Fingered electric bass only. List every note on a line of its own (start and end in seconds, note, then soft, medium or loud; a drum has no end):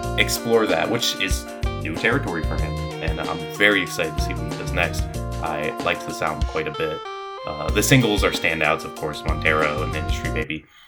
0.04 0.29 A#1 medium
1.63 1.89 G1 medium
1.95 muted fingered electric bass stroke soft
2.12 2.23 A1 medium
2.44 2.55 A#1 medium
2.58 2.84 D#2 loud
4.18 4.44 A#1 medium
4.67 4.79 C2 medium
4.82 5.07 F1 medium
5.14 5.39 A#1 loud
7.69 7.94 A#1 loud
9.29 9.54 G1 medium
9.77 9.89 A1 loud
9.92 10.17 F1 loud
10.24 10.45 A#1 loud